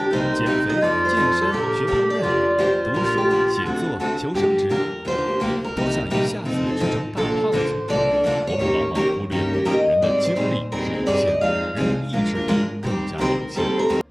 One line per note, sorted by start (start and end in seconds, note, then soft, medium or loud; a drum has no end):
0.00 0.13 D4 medium
0.00 0.13 G4 medium
0.11 0.69 C2 medium
0.11 0.33 C3 medium
0.11 0.33 G3 medium
0.11 0.33 A#3 medium
0.11 0.83 D#4 medium
0.11 0.33 D#4 medium
0.11 0.34 G4 medium
0.11 0.45 C5 medium
0.46 0.58 C3 medium
0.46 0.58 G3 medium
0.46 0.58 A#3 medium
0.46 0.58 D#4 medium
0.46 0.58 G4 medium
0.70 0.84 D#5 medium
0.81 1.39 F2 medium
0.81 1.03 F3 medium
0.81 1.03 C4 medium
0.81 1.03 D#4 medium
0.81 1.52 F4 medium
0.81 1.03 A4 medium
0.81 1.05 D5 medium
1.05 1.41 C5 medium
1.17 1.28 F3 medium
1.17 1.28 C4 medium
1.17 1.28 D#4 medium
1.17 1.28 A4 medium
1.41 1.53 A4 medium
1.51 2.10 A#1 medium
1.51 1.73 D3 medium
1.51 1.74 F3 medium
1.51 1.73 A#3 medium
1.51 1.74 D4 medium
1.51 2.24 G4 medium
1.51 1.74 G4 medium
1.51 1.92 A#4 medium
1.87 1.99 D3 medium
1.87 1.99 F3 medium
1.87 1.99 A#3 medium
1.87 1.99 D4 medium
1.87 1.99 G4 medium
1.92 2.06 A4 medium
2.10 2.60 D5 medium
2.22 2.80 F1 medium
2.22 2.44 D3 medium
2.22 2.44 F3 medium
2.22 2.44 A#3 medium
2.22 2.45 D4 medium
2.22 3.65 F4 medium
2.22 2.45 G4 medium
2.59 2.70 D3 medium
2.59 2.70 F3 medium
2.59 2.70 A#3 loud
2.59 2.70 D4 medium
2.59 2.70 G4 loud
2.59 2.93 C5 medium
2.94 3.50 A#1 medium
2.94 3.15 D3 medium
2.94 3.15 F3 medium
2.94 3.15 A#3 medium
2.94 3.16 D4 medium
2.94 3.15 G4 medium
2.94 3.17 A#4 medium
3.18 3.50 G4 medium
3.30 3.41 D3 medium
3.30 3.41 F3 medium
3.30 3.41 A#3 medium
3.30 3.41 D4 medium
3.30 3.41 G4 medium
3.54 4.19 F#4 medium
3.64 4.21 D2 medium
3.64 3.86 D3 medium
3.64 3.86 A3 medium
3.64 3.87 C4 medium
3.64 3.99 D4 medium
3.64 3.87 F#4 medium
3.64 3.87 A4 medium
4.00 4.11 D3 medium
4.00 4.11 A3 medium
4.00 4.12 C4 medium
4.00 4.33 D4 medium
4.00 4.11 F#4 medium
4.00 4.12 A4 medium
4.34 4.69 G2 medium
4.34 4.56 D3 medium
4.34 4.57 F3 medium
4.34 4.57 A#3 medium
4.34 4.57 D4 medium
4.34 4.72 G4 medium
4.34 4.57 G4 medium
4.69 5.05 F2 medium
4.69 4.81 D3 medium
4.69 4.82 F3 medium
4.69 4.82 A#3 medium
4.69 4.82 D4 medium
4.69 4.82 G4 medium
4.69 5.07 A#4 medium
5.05 5.41 D#2 medium
5.05 5.26 D3 medium
5.05 5.26 F3 medium
5.05 5.27 A#3 medium
5.05 5.27 D4 medium
5.05 5.26 G4 medium
5.05 5.40 C5 loud
5.27 5.40 A#3 soft
5.27 5.40 D4 soft
5.27 5.40 G4 soft
5.40 5.76 D2 medium
5.40 5.52 D3 medium
5.40 5.52 F3 medium
5.40 5.52 A#3 loud
5.40 5.53 D4 medium
5.40 5.53 G4 loud
5.64 6.31 A#4 medium
5.77 6.11 C2 medium
5.77 5.98 C3 medium
5.77 5.98 G3 medium
5.77 5.98 A#3 medium
5.77 5.98 D#4 medium
5.77 5.98 G4 medium
6.10 6.46 A#1 medium
6.10 6.22 C3 medium
6.10 6.23 G3 medium
6.10 6.23 A#3 medium
6.10 6.23 D#4 medium
6.10 6.23 G4 medium
6.45 6.81 F1 medium
6.45 6.67 F3 medium
6.45 6.67 C4 medium
6.45 6.66 D#4 medium
6.45 6.65 A4 medium
6.67 6.79 C4 soft
6.67 6.80 D#4 soft
6.67 6.80 A4 soft
6.80 7.17 A1 medium
6.80 6.93 F3 medium
6.80 6.93 C4 medium
6.80 6.93 D#4 medium
6.80 6.93 A4 medium
7.17 7.38 A#1 medium
7.17 7.39 D3 medium
7.17 7.38 F3 medium
7.17 7.39 A#3 medium
7.17 7.39 D4 medium
7.17 7.39 A4 medium
7.17 7.55 A4 medium
7.39 muted upright bass stroke soft
7.53 7.88 A1 medium
7.53 7.65 D3 medium
7.53 7.65 F3 medium
7.53 7.65 A#3 medium
7.53 7.65 D4 medium
7.53 7.66 A4 medium
7.53 7.87 C5 medium
7.88 8.24 C2 medium
7.88 8.10 D3 medium
7.88 8.10 F3 medium
7.88 8.10 A#3 medium
7.88 8.10 D4 medium
7.88 8.10 A4 medium
7.88 8.22 D5 loud
8.11 8.25 A#3 soft
8.11 8.24 D4 soft
8.11 8.24 A4 medium
8.24 8.59 D2 medium
8.24 8.36 D3 medium
8.24 8.36 F3 medium
8.24 8.37 A#3 medium
8.24 8.37 D4 medium
8.24 8.37 A4 medium
8.47 9.14 C#5 medium
8.60 8.95 D#2 medium
8.60 8.81 D#3 medium
8.60 8.81 A#3 medium
8.60 8.81 C#4 medium
8.60 8.81 G4 medium
8.60 8.82 A#4 medium
8.95 9.30 F2 medium
8.95 9.06 D#3 medium
8.95 9.06 A#3 loud
8.95 9.07 C#4 medium
8.95 9.07 G4 medium
8.95 9.07 A#4 loud
9.30 9.65 G2 medium
9.30 9.52 D#3 medium
9.30 9.52 A#3 medium
9.30 9.52 C#4 medium
9.30 9.52 G4 medium
9.30 9.52 A#4 medium
9.53 9.65 C#4 soft
9.53 9.65 G4 medium
9.53 9.65 A#4 medium
9.65 10.00 A2 medium
9.65 9.77 D#3 medium
9.65 9.77 A#3 medium
9.65 9.77 C#4 medium
9.65 9.77 G4 medium
9.65 9.77 A#4 medium
9.65 10.02 D#5 medium
10.01 10.35 G#2 medium
10.01 10.23 D#3 medium
10.01 10.23 G3 medium
10.01 10.23 C4 medium
10.01 10.23 D#4 medium
10.01 10.23 G#4 medium
10.01 10.24 D5 medium
10.25 10.57 C5 medium
10.36 10.71 A#2 medium
10.36 10.48 D#3 medium
10.36 10.48 G3 medium
10.36 10.48 C4 medium
10.36 10.48 D#4 medium
10.36 10.49 G#4 medium
10.72 11.07 D#2 medium
10.72 10.93 D#3 medium
10.72 10.93 G3 medium
10.72 10.93 C4 medium
10.72 10.93 D#4 medium
10.72 10.92 G#4 medium
10.72 11.09 A#4 medium
10.94 11.08 C4 soft
10.94 11.07 D#4 soft
10.94 11.07 G#4 medium
11.07 11.42 G2 medium
11.07 11.19 D#3 medium
11.07 11.19 G3 medium
11.07 11.19 C4 medium
11.07 11.19 D#4 medium
11.07 11.19 G#4 loud
11.07 11.27 D5 medium
11.28 11.41 D#5 medium
11.41 11.77 F2 medium
11.41 11.64 F3 medium
11.41 11.64 G#3 medium
11.41 11.64 C4 medium
11.41 11.64 D#4 medium
11.41 11.64 F4 medium
11.41 11.64 G#4 medium
11.41 11.65 C5 medium
11.41 12.66 F5 loud
11.76 11.98 C2 medium
11.76 11.89 F3 medium
11.76 11.90 G#3 medium
11.76 11.89 C4 medium
11.76 11.89 D#4 medium
11.76 11.90 F4 medium
11.76 11.89 G#4 medium
11.76 11.91 C5 medium
12.00 muted upright bass stroke soft
12.13 12.47 A#1 medium
12.13 12.34 F3 medium
12.13 12.34 G#3 medium
12.13 12.34 D4 medium
12.13 12.35 F4 medium
12.13 12.34 A#4 medium
12.35 12.47 D4 soft
12.35 12.48 F4 soft
12.35 12.48 A#4 medium
12.48 12.83 G#1 medium
12.48 12.60 F3 medium
12.48 12.60 G#3 medium
12.48 12.60 D4 medium
12.48 12.60 F4 loud
12.48 12.60 A#4 loud
12.83 13.19 D#2 medium
12.83 13.05 D#3 medium
12.83 13.05 G3 medium
12.83 13.05 A#3 medium
12.83 13.06 C4 medium
12.83 13.05 D#4 medium
12.83 13.06 G4 medium
12.83 13.21 G4 medium
12.83 13.06 C5 medium
13.18 13.54 D2 medium
13.18 13.31 D#3 medium
13.18 13.32 G3 medium
13.18 13.30 A#3 medium
13.18 13.32 C4 medium
13.18 13.30 D#4 medium
13.18 13.32 G4 loud
13.18 13.57 A#4 medium
13.18 13.32 C5 loud
13.55 13.89 D#2 medium
13.55 13.77 D#3 medium
13.55 13.77 G3 medium
13.55 13.76 A#3 medium
13.55 13.77 C4 medium
13.55 13.77 D#4 medium
13.55 13.77 G4 medium
13.55 13.77 A4 medium
13.55 13.76 C5 medium
13.77 13.89 C4 soft
13.77 13.89 G4 soft
13.77 14.01 A#4 medium
13.77 13.90 C5 medium
13.89 14.01 F2 medium
13.89 14.01 D#3 loud
13.89 14.01 G3 loud
13.89 14.01 A#3 medium
13.89 14.01 C4 medium
13.89 14.01 D#4 medium
13.89 14.01 G4 loud
13.89 14.01 C5 medium